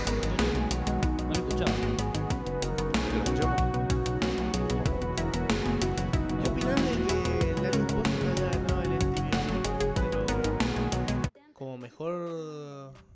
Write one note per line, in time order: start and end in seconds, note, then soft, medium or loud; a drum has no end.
0.00 2.28 D#3 medium
0.00 2.28 F#3 medium
0.00 2.28 G#3 medium
0.00 4.82 B3 medium
0.00 11.30 F#4 medium
0.07 0.19 G#1 loud
0.07 0.21 B3 loud
0.07 0.39 A#4 medium
0.07 closed hi-hat medium
0.23 0.35 G#1 medium
0.23 0.32 D#4 medium
0.23 closed hi-hat medium
0.39 0.51 B1 loud
0.39 0.48 B3 loud
0.39 0.69 G#4 medium
0.39 snare loud
0.39 closed hi-hat medium
0.55 0.67 B1 medium
0.55 0.61 G#3 medium
0.55 closed hi-hat soft
0.71 0.83 B1 medium
0.71 0.80 F#3 medium
0.71 1.05 F#4 medium
0.71 closed hi-hat medium
0.87 0.99 B1 medium
0.87 0.92 G#3 loud
0.87 closed hi-hat medium
1.03 1.15 B1 loud
1.03 1.08 B3 loud
1.03 1.36 D#4 medium
1.03 kick loud
1.03 closed hi-hat medium
1.19 1.31 B1 medium
1.19 1.28 D#4 medium
1.19 closed hi-hat soft
1.35 1.47 B1 loud
1.35 1.44 B3 loud
1.35 1.66 F#4 medium
1.35 kick medium
1.35 closed hi-hat medium
1.51 1.63 B1 medium
1.51 1.60 G#3 medium
1.51 closed hi-hat medium
1.67 1.79 G#1 medium
1.67 1.72 F#3 medium
1.67 1.96 F#4 medium
1.67 snare loud
1.67 closed hi-hat medium
1.83 1.94 G#1 medium
1.83 1.92 G#3 loud
1.83 closed hi-hat soft
1.98 2.10 G#1 medium
1.98 2.12 B3 loud
1.98 2.32 G#4 medium
1.98 closed hi-hat medium
2.14 2.26 G#1 medium
2.14 2.24 D#4 medium
2.14 closed hi-hat medium
2.30 2.42 B1 loud
2.30 4.83 C#3 medium
2.30 7.37 F#3 medium
2.30 2.40 C#4 loud
2.30 4.83 D#4 medium
2.30 2.64 B4 loud
2.30 kick loud
2.30 closed hi-hat medium
2.46 2.58 F#1 medium
2.46 2.52 B3 medium
2.46 closed hi-hat soft
2.62 2.74 F#1 loud
2.62 2.72 F#3 medium
2.62 2.96 A#4 loud
2.62 closed hi-hat medium
2.78 2.90 F#1 medium
2.78 2.84 B3 medium
2.78 closed hi-hat medium
2.94 3.06 B1 loud
2.94 3.00 C#4 loud
2.94 3.25 G#4 medium
2.94 snare loud
2.94 closed hi-hat medium
3.10 3.22 B1 medium
3.10 3.19 D#4 medium
3.10 closed hi-hat soft
3.26 3.38 B1 medium
3.26 3.35 C#4 loud
3.26 4.18 F#4 loud
3.26 closed hi-hat loud
3.42 3.54 B1 medium
3.42 3.51 B3 medium
3.42 kick medium
3.42 closed hi-hat medium
3.58 3.70 B1 loud
3.58 3.64 F#3 medium
3.58 kick loud
3.58 closed hi-hat medium
3.74 3.86 B1 medium
3.74 3.83 B3 loud
3.74 closed hi-hat soft
3.90 4.02 B1 medium
3.90 4.04 C#4 loud
3.90 kick loud
3.90 closed hi-hat medium
4.06 4.18 B1 medium
4.06 4.15 D#4 medium
4.06 closed hi-hat medium
4.22 4.34 B1 loud
4.22 4.31 C#4 loud
4.22 4.52 F#4 medium
4.22 snare loud
4.22 closed hi-hat medium
4.38 4.50 B1 medium
4.38 4.43 B3 medium
4.38 closed hi-hat soft
4.54 4.66 B1 medium
4.54 4.63 F#3 medium
4.54 4.87 G#4 loud
4.54 closed hi-hat medium
4.70 4.82 B1 medium
4.70 4.75 B3 medium
4.70 closed hi-hat medium
4.86 4.98 E1 loud
4.86 7.38 B2 medium
4.86 7.38 E3 medium
4.86 7.38 B3 medium
4.86 4.91 E4 loud
4.86 5.19 B4 loud
4.86 kick loud
4.86 closed hi-hat medium
5.02 5.14 E1 medium
5.02 5.11 F#4 medium
5.02 closed hi-hat soft
5.18 5.30 E1 loud
5.18 5.27 E4 loud
5.18 5.51 A#4 loud
5.18 closed hi-hat medium
5.34 5.46 E1 medium
5.34 5.43 B3 medium
5.34 closed hi-hat medium
5.50 5.62 F#1 medium
5.50 5.55 F#3 medium
5.50 5.81 G#4 loud
5.50 snare loud
5.50 closed hi-hat medium
5.66 5.78 F#1 medium
5.66 5.75 B3 loud
5.66 closed hi-hat soft
5.82 5.93 F#1 medium
5.82 5.95 E4 loud
5.82 6.11 F#4 medium
5.82 closed hi-hat loud
5.98 6.09 F#1 medium
5.98 6.07 F#4 medium
5.98 closed hi-hat medium
6.13 6.25 F#1 loud
6.13 6.47 D#4 medium
6.13 6.23 E4 loud
6.13 kick loud
6.13 closed hi-hat soft
6.29 6.41 F#1 medium
6.29 6.35 B3 medium
6.29 closed hi-hat soft
6.45 6.57 F#1 loud
6.45 6.55 F#3 medium
6.45 6.77 E4 medium
6.45 kick medium
6.45 closed hi-hat medium
6.61 6.73 F#1 medium
6.61 6.67 B3 loud
6.61 closed hi-hat soft
6.77 6.89 E1 loud
6.77 6.83 E4 loud
6.77 7.11 F#4 medium
6.77 snare loud
6.77 closed hi-hat medium
6.93 7.05 E1 medium
6.93 7.02 F#4 medium
6.93 closed hi-hat soft
7.09 7.21 E1 medium
7.09 7.18 E4 loud
7.09 7.43 G#4 medium
7.09 closed hi-hat medium
7.25 7.37 E1 medium
7.25 7.34 B3 medium
7.25 closed hi-hat medium
7.41 7.53 F#1 loud
7.41 9.94 G#2 medium
7.41 9.94 C#3 medium
7.41 7.47 F#3 medium
7.41 11.30 F#3 medium
7.41 9.94 C#4 medium
7.41 7.75 B4 loud
7.41 kick loud
7.41 closed hi-hat medium
7.57 7.69 C#2 medium
7.57 7.66 G#3 loud
7.57 closed hi-hat soft
7.73 7.85 C#2 loud
7.73 7.87 C#4 loud
7.73 8.06 A#4 loud
7.73 closed hi-hat medium
7.89 8.01 C#2 medium
7.89 7.98 F#4 medium
7.89 closed hi-hat medium
8.05 8.17 F#1 loud
8.05 8.14 C#4 loud
8.05 8.39 G#4 medium
8.05 snare loud
8.05 closed hi-hat medium
8.21 8.33 F#1 medium
8.21 8.26 G#3 medium
8.21 closed hi-hat soft
8.37 8.49 F#1 loud
8.37 8.46 F#3 medium
8.37 8.68 F#4 medium
8.37 closed hi-hat medium
8.53 8.65 F#1 medium
8.53 8.58 G#3 loud
8.53 kick medium
8.53 closed hi-hat soft
8.69 8.81 F#1 loud
8.69 8.74 C#4 loud
8.69 9.29 F#4 loud
8.69 kick loud
8.69 closed hi-hat soft
8.85 8.97 F#1 medium
8.85 8.94 F#4 medium
8.85 closed hi-hat soft
9.01 9.13 F#1 loud
9.01 9.14 C#5 medium
9.01 kick loud
9.01 closed hi-hat medium
9.17 9.29 F#1 medium
9.17 9.26 F#5 medium
9.17 closed hi-hat soft
9.33 9.45 F#1 loud
9.33 9.66 F#4 medium
9.33 9.46 F#5 medium
9.33 snare loud
9.33 closed hi-hat soft
9.48 9.61 F#1 medium
9.48 9.54 F#3 loud
9.48 closed hi-hat soft
9.64 9.77 F#1 loud
9.64 9.74 G#3 medium
9.64 9.96 G#4 loud
9.64 closed hi-hat medium
9.80 9.92 F#1 medium
9.80 9.86 G#4 loud
9.80 closed hi-hat soft
9.96 10.08 G#1 loud
9.96 11.30 D#3 medium
9.96 10.02 F#3 medium
9.96 11.30 G#3 medium
9.96 11.30 B3 medium
9.96 10.26 B4 loud
9.96 kick loud
9.96 closed hi-hat soft
10.12 10.24 G#1 medium
10.12 10.22 G#3 loud
10.12 closed hi-hat soft
10.28 10.40 G#1 loud
10.28 10.42 B3 loud
10.28 10.62 A#4 loud
10.28 closed hi-hat medium
10.44 10.56 G#1 medium
10.44 10.54 D#4 medium
10.44 closed hi-hat medium
10.60 10.72 B1 loud
10.60 10.69 B3 loud
10.60 10.94 G#4 loud
10.60 snare loud
10.60 closed hi-hat medium
10.76 10.88 B1 medium
10.76 10.82 G#3 medium
10.76 closed hi-hat soft
10.92 11.04 B1 medium
10.92 11.01 F#3 medium
10.92 11.26 F#4 medium
10.92 closed hi-hat medium
11.08 11.20 B1 medium
11.08 11.14 G#3 loud
11.08 closed hi-hat soft
11.24 11.30 B1 loud
11.24 11.30 B3 loud
11.24 11.30 D#4 loud
11.24 kick loud
11.24 closed hi-hat soft